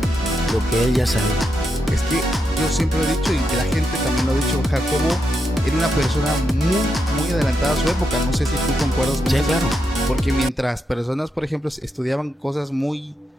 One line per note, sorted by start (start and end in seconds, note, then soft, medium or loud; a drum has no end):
0.00 0.35 E1 loud
0.00 1.84 E3 medium
0.00 0.35 G3 loud
0.00 1.86 B3 medium
0.00 0.35 B3 medium
0.00 0.35 E4 medium
0.00 1.86 G4 medium
0.00 0.35 B4 medium
0.00 0.35 E5 loud
0.00 kick loud
0.00 closed hi-hat medium
0.14 closed hi-hat soft
0.26 open hi-hat loud
0.38 0.70 E1 medium
0.38 0.69 G3 medium
0.38 0.69 B3 medium
0.38 0.69 E4 medium
0.38 0.69 B4 medium
0.38 0.69 F#5 loud
0.38 closed hi-hat soft
0.49 kick loud
0.49 clap loud
0.49 closed hi-hat medium
0.61 closed hi-hat soft
0.72 1.05 E1 loud
0.72 0.84 G3 medium
0.72 0.84 B3 medium
0.72 0.84 E4 medium
0.72 0.84 B4 medium
0.72 0.84 E5 medium
0.72 open hi-hat loud
0.84 closed hi-hat soft
0.95 kick loud
0.95 closed hi-hat medium
1.07 1.28 E1 loud
1.07 1.27 G3 medium
1.07 1.27 B3 medium
1.07 1.27 E4 medium
1.07 1.27 B4 medium
1.07 1.27 E5 medium
1.07 closed hi-hat soft
1.18 open hi-hat loud
1.30 1.51 E1 loud
1.30 1.50 G3 medium
1.30 1.50 B3 medium
1.30 1.50 E4 medium
1.30 1.50 B4 medium
1.30 1.50 F#5 medium
1.30 closed hi-hat soft
1.41 kick loud
1.41 clap loud
1.41 closed hi-hat medium
1.53 1.85 E1 loud
1.53 1.65 G3 loud
1.53 1.65 B3 medium
1.53 1.65 E4 medium
1.53 1.65 B4 medium
1.53 1.65 F#5 loud
1.53 closed hi-hat soft
1.64 open hi-hat loud
1.76 closed hi-hat soft
1.88 2.20 F#1 loud
1.88 5.53 F#3 medium
1.88 2.19 A#3 loud
1.88 2.19 C#4 medium
1.88 3.70 C#4 medium
1.88 2.19 F#4 medium
1.88 3.70 A#4 medium
1.88 2.19 C#5 medium
1.88 2.19 F#5 loud
1.88 kick loud
1.88 closed hi-hat medium
1.99 closed hi-hat soft
2.11 open hi-hat loud
2.22 2.55 F#1 medium
2.22 2.54 A#3 medium
2.22 2.54 C#4 medium
2.22 2.54 F#4 medium
2.22 2.54 C#5 medium
2.22 2.54 A#5 loud
2.22 closed hi-hat soft
2.34 kick loud
2.34 clap loud
2.34 closed hi-hat medium
2.45 closed hi-hat soft
2.57 2.89 F#1 loud
2.57 2.69 A#3 medium
2.57 2.69 C#4 medium
2.57 2.69 F#4 medium
2.57 2.69 C#5 medium
2.57 2.69 F#5 medium
2.57 open hi-hat loud
2.68 closed hi-hat soft
2.80 kick loud
2.80 closed hi-hat medium
2.91 3.24 F#1 medium
2.91 3.12 A#3 medium
2.91 3.12 C#4 medium
2.91 3.12 F#4 medium
2.91 3.12 C#5 medium
2.91 3.12 F#5 loud
2.91 closed hi-hat soft
3.03 open hi-hat loud
3.15 closed hi-hat soft
3.26 3.47 F#1 medium
3.26 3.46 A#3 loud
3.26 3.46 C#4 medium
3.26 3.46 F#4 medium
3.26 3.46 C#5 medium
3.26 3.46 E5 loud
3.26 kick loud
3.26 clap loud
3.26 closed hi-hat medium
3.38 clap soft
3.38 closed hi-hat soft
3.49 3.70 F#1 loud
3.49 3.61 A#3 medium
3.49 3.61 C#4 medium
3.49 3.61 F#4 medium
3.49 3.61 C#5 medium
3.49 3.61 A#5 medium
3.49 open hi-hat loud
3.61 closed hi-hat soft
3.72 4.05 B1 loud
3.72 5.55 B3 medium
3.72 4.04 B3 loud
3.72 4.04 D4 medium
3.72 5.55 D4 medium
3.72 4.04 F#4 medium
3.72 4.04 D5 medium
3.72 4.04 F#5 loud
3.72 kick loud
3.72 closed hi-hat medium
3.84 closed hi-hat soft
3.95 open hi-hat loud
4.07 4.39 B1 medium
4.07 4.39 B3 medium
4.07 4.39 D4 medium
4.07 4.39 F#4 medium
4.07 4.39 D5 medium
4.07 4.39 A5 medium
4.07 closed hi-hat soft
4.18 kick loud
4.18 clap loud
4.18 closed hi-hat medium
4.30 closed hi-hat soft
4.41 4.74 B1 loud
4.41 4.54 B3 medium
4.41 4.54 D4 medium
4.41 4.54 F#4 medium
4.41 4.54 D5 medium
4.41 4.54 F#5 medium
4.41 open hi-hat loud
4.53 closed hi-hat soft
4.64 kick loud
4.64 closed hi-hat medium
4.76 4.97 B1 loud
4.76 4.96 B3 medium
4.76 4.96 D4 medium
4.76 4.96 F#4 medium
4.76 4.96 D5 medium
4.76 4.96 F#5 loud
4.76 closed hi-hat soft
4.88 open hi-hat loud
4.99 5.20 B1 loud
4.99 5.19 B3 medium
4.99 5.19 D4 medium
4.99 5.19 F#4 medium
4.99 5.19 D5 medium
4.99 5.19 A5 medium
4.99 closed hi-hat soft
5.11 kick loud
5.11 clap loud
5.11 closed hi-hat medium
5.22 5.55 B1 loud
5.22 5.34 B3 loud
5.22 5.34 D4 medium
5.22 5.34 F#4 medium
5.22 5.34 D5 medium
5.22 5.34 A5 loud
5.22 closed hi-hat soft
5.34 open hi-hat loud
5.45 closed hi-hat soft
5.57 5.89 A1 loud
5.57 9.22 E3 medium
5.57 5.89 A3 loud
5.57 7.40 A3 medium
5.57 5.89 C#4 medium
5.57 7.40 C#4 medium
5.57 5.89 E4 medium
5.57 5.89 C#5 medium
5.57 5.89 E5 loud
5.57 kick loud
5.57 closed hi-hat medium
5.68 closed hi-hat soft
5.80 open hi-hat loud
5.91 6.24 A1 loud
5.91 6.23 A3 medium
5.91 6.23 C#4 medium
5.91 6.23 E4 medium
5.91 6.23 C#5 medium
5.91 6.23 F#5 loud
5.91 closed hi-hat soft
6.03 kick loud
6.03 clap loud
6.03 closed hi-hat medium
6.15 closed hi-hat soft
6.26 6.58 A1 loud
6.26 6.38 A3 medium
6.26 6.38 C#4 medium
6.26 6.38 E4 medium
6.26 6.38 C#5 medium
6.26 6.38 E5 medium
6.26 open hi-hat loud
6.38 closed hi-hat soft
6.49 kick loud
6.49 closed hi-hat medium
6.61 6.82 A1 medium
6.61 6.81 A3 medium
6.61 6.81 C#4 medium
6.61 6.81 E4 medium
6.61 6.81 C#5 medium
6.61 6.81 E5 loud
6.61 closed hi-hat soft
6.72 open hi-hat loud
6.84 7.05 A1 loud
6.84 7.04 A3 medium
6.84 7.04 C#4 medium
6.84 7.04 E4 medium
6.84 7.04 C#5 medium
6.84 7.04 F#5 medium
6.84 closed hi-hat soft
6.95 kick loud
6.95 clap loud
6.95 closed hi-hat medium
7.07 7.39 A1 loud
7.07 7.19 A3 loud
7.07 7.19 C#4 medium
7.07 7.19 E4 medium
7.07 7.19 C#5 medium
7.07 7.19 F#5 loud
7.07 clap soft
7.07 closed hi-hat soft
7.18 open hi-hat loud
7.30 closed hi-hat soft
7.41 7.74 E1 loud
7.41 7.73 G3 loud
7.41 7.73 B3 medium
7.41 9.24 B3 medium
7.41 7.73 E4 medium
7.41 9.24 G4 loud
7.41 7.73 B4 medium
7.41 7.73 E5 loud
7.41 kick loud
7.41 closed hi-hat medium
7.53 closed hi-hat soft
7.65 open hi-hat loud
7.76 8.08 E1 medium
7.76 8.08 G3 medium
7.76 8.08 B3 medium
7.76 8.08 E4 medium
7.76 8.08 B4 medium
7.76 8.08 F#5 medium
7.76 closed hi-hat soft
7.88 kick loud
7.88 clap loud
7.88 closed hi-hat medium
7.99 closed hi-hat soft
8.11 8.43 E1 loud
8.11 8.23 G3 medium
8.11 8.23 B3 medium
8.11 8.23 E4 medium
8.11 8.23 B4 medium
8.11 8.23 E5 medium
8.11 open hi-hat loud
8.22 closed hi-hat soft
8.34 kick loud
8.34 closed hi-hat medium
8.45 8.66 E1 loud
8.45 8.66 G3 medium
8.45 8.66 B3 medium
8.45 8.66 E4 medium
8.45 8.66 B4 medium
8.45 8.66 E5 loud
8.45 closed hi-hat soft
8.57 open hi-hat loud
8.68 8.89 E1 loud
8.68 8.89 G3 medium
8.68 8.89 B3 medium
8.68 8.89 E4 medium
8.68 8.89 B4 medium
8.68 8.89 F#5 medium
8.68 closed hi-hat soft
8.80 kick loud
8.80 clap loud
8.80 closed hi-hat medium
8.91 9.24 E1 loud
8.91 9.04 G3 loud
8.91 9.04 B3 medium
8.91 9.04 E4 medium
8.91 9.04 B4 medium
8.91 9.04 F#5 loud
8.91 closed hi-hat soft
9.03 open hi-hat loud
9.15 closed hi-hat soft
9.26 9.58 F#1 loud
9.26 10.49 F#3 medium
9.26 9.58 A#3 medium
9.26 10.49 C#4 medium
9.26 9.58 C#4 medium
9.26 9.58 F#4 medium
9.26 10.49 A#4 medium
9.26 9.58 C#5 medium
9.26 9.58 F#5 loud
9.26 kick loud
9.26 closed hi-hat medium
9.38 closed hi-hat soft
9.49 open hi-hat loud
9.61 9.93 F#1 medium
9.61 9.93 A#3 medium
9.61 9.93 C#4 medium
9.61 9.93 F#4 medium
9.61 9.93 C#5 medium
9.61 9.93 A#5 medium
9.61 closed hi-hat soft
9.72 kick loud
9.72 clap loud
9.72 closed hi-hat medium
9.84 closed hi-hat soft
9.95 10.28 F#1 loud
9.95 10.07 A#3 medium
9.95 10.07 C#4 medium
9.95 10.07 F#4 medium
9.95 10.07 C#5 medium
9.95 10.07 F#5 medium
9.95 open hi-hat loud
10.07 closed hi-hat soft
10.18 kick loud
10.18 closed hi-hat medium
10.30 10.49 F#1 medium
10.30 10.49 A#3 medium
10.30 10.49 C#4 medium
10.30 10.49 F#4 medium
10.30 10.49 C#5 medium
10.30 10.49 F#5 loud
10.30 closed hi-hat soft
10.41 open hi-hat loud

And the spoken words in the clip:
lo que él ya sabía. Es que yo siempre lo he dicho y la gente también lo ha dicho, Jacobo era una persona muy, muy adelantada a su época. No sé si tú concuerdas con Sí, eso. claro. Porque mientras personas, por ejemplo, estudiaban cosas muy